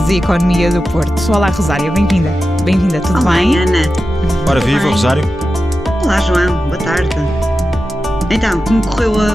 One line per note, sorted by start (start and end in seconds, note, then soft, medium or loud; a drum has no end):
0.00 0.31 A1 medium
0.00 0.85 G3 medium
0.00 0.85 A#3 medium
0.00 0.23 D4 medium
0.00 6.86 D4 medium
0.00 0.85 F4 medium
0.00 0.30 A4 medium
0.00 6.86 A4 medium
0.00 5.85 F5 medium
0.08 closed hi-hat medium
0.08 high conga medium
0.08 low conga medium
0.08 shaker soft
0.23 1.48 D4 medium
0.23 kick loud
0.23 shaker soft
0.40 0.77 G1 loud
0.40 closed hi-hat soft
0.54 1.86 A4 medium
0.54 muted conga soft
0.54 low conga medium
0.54 shaker medium
0.71 closed hi-hat medium
0.71 shaker soft
0.85 1.71 D2 loud
0.85 5.85 D3 medium
0.85 1.16 F4 medium
0.85 9.33 G4 medium
0.85 9.33 G5 medium
0.85 kick loud
0.85 muted conga soft
0.85 shaker soft
1.02 closed hi-hat soft
1.07 6.86 C5 medium
1.17 2.41 F4 medium
1.17 low conga medium
1.17 shaker medium
1.33 closed hi-hat medium
1.33 muted conga medium
1.33 shaker soft
1.48 1.78 D4 medium
1.48 kick medium
1.48 shaker soft
1.65 low conga medium
1.79 3.04 D4 loud
1.79 shaker medium
1.95 2.12 D2 medium
1.95 closed hi-hat medium
1.95 high conga soft
1.95 low conga medium
1.95 shaker soft
2.10 2.80 F2 medium
2.10 3.41 A4 medium
2.10 finger snap medium
2.10 kick loud
2.10 muted conga medium
2.10 low conga medium
2.10 shaker soft
2.41 2.72 F4 medium
2.41 shaker medium
2.58 closed hi-hat medium
2.58 high conga medium
2.58 low conga medium
2.58 shaker soft
2.73 3.98 F4 medium
2.73 kick loud
2.73 shaker soft
2.90 closed hi-hat soft
3.04 4.36 D2 loud
3.04 3.36 D4 medium
3.04 low conga medium
3.04 shaker medium
3.21 closed hi-hat medium
3.21 muted conga medium
3.21 high conga medium
3.21 low conga medium
3.21 shaker soft
3.35 4.60 D4 loud
3.35 kick loud
3.35 muted conga soft
3.35 shaker soft
3.52 closed hi-hat soft
3.52 low conga medium
3.67 4.98 A4 medium
3.67 shaker medium
3.83 closed hi-hat medium
3.83 muted conga medium
3.83 shaker soft
3.98 4.29 F4 medium
3.98 kick medium
3.98 low conga medium
3.98 shaker soft
4.15 muted conga soft
4.15 high conga medium
4.29 5.54 F4 medium
4.29 shaker medium
4.46 4.55 D2 medium
4.46 closed hi-hat medium
4.46 low conga medium
4.46 shaker soft
4.60 4.91 D4 medium
4.60 finger snap medium
4.60 kick loud
4.60 shaker soft
4.79 muted conga medium
4.92 5.30 F2 medium
4.92 6.17 D4 loud
4.92 low conga medium
4.92 shaker medium
5.09 closed hi-hat medium
5.09 high conga medium
5.09 shaker soft
5.23 6.55 A4 medium
5.23 kick loud
5.23 shaker soft
5.40 5.77 D2 loud
5.40 closed hi-hat soft
5.40 low conga medium
5.54 5.92 F4 medium
5.54 muted conga soft
5.54 shaker medium
5.72 closed hi-hat medium
5.72 shaker soft
5.86 6.71 C2 loud
5.86 8.36 C3 medium
5.86 7.10 E4 medium
5.86 kick loud
5.86 muted conga soft
5.86 low conga medium
5.86 shaker soft
6.03 9.33 C4 medium
6.03 closed hi-hat soft
6.10 9.32 G4 medium
6.18 6.48 D4 medium
6.18 shaker medium
6.22 8.36 E5 medium
6.22 9.33 G5 medium
6.35 closed hi-hat medium
6.35 muted conga medium
6.35 low conga medium
6.35 shaker soft
6.48 7.72 D4 loud
6.48 kick medium
6.48 shaker soft
6.80 8.12 A4 medium
6.80 low conga medium
6.80 shaker medium
6.96 7.12 C2 medium
6.96 closed hi-hat medium
6.96 high conga soft
6.96 low conga medium
6.96 shaker soft
7.11 7.80 D2 medium
7.11 7.41 E4 medium
7.11 finger snap medium
7.11 kick loud
7.11 muted conga soft
7.11 shaker soft
7.28 low conga medium
7.42 8.73 E4 medium
7.42 shaker medium
7.59 closed hi-hat medium
7.59 high conga medium
7.59 shaker soft
7.73 8.04 D4 medium
7.73 kick loud
7.73 low conga medium
7.73 shaker soft
7.90 closed hi-hat soft
8.04 9.33 G1 loud
8.04 9.29 D4 loud
8.04 shaker medium
8.21 closed hi-hat medium
8.21 muted conga medium
8.21 high conga medium
8.21 low conga medium
8.21 shaker soft
8.35 9.33 G3 medium
8.35 9.33 A4 medium
8.35 kick loud
8.35 shaker soft
8.41 9.33 D4 medium
8.52 9.33 A4 medium
8.52 9.33 F5 medium
8.52 closed hi-hat soft
8.57 9.33 A#3 medium
8.66 8.97 F4 medium
8.66 low conga medium
8.66 shaker medium
8.83 closed hi-hat medium
8.83 muted conga medium
8.83 shaker soft
8.97 9.33 F4 medium
8.97 kick loud
8.97 shaker soft
9.14 closed hi-hat soft
9.14 muted conga soft
9.14 high conga medium
9.14 low conga medium
9.29 9.33 D4 medium
9.29 shaker medium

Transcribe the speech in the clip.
de Economia do Porto. Olá, Rosária, bem-vinda. Bem-vinda, tudo Olá, bem? Ana. Ora, Tudo viva, bem? Rosário. Olá, João. Boa tarde. Então, como correu a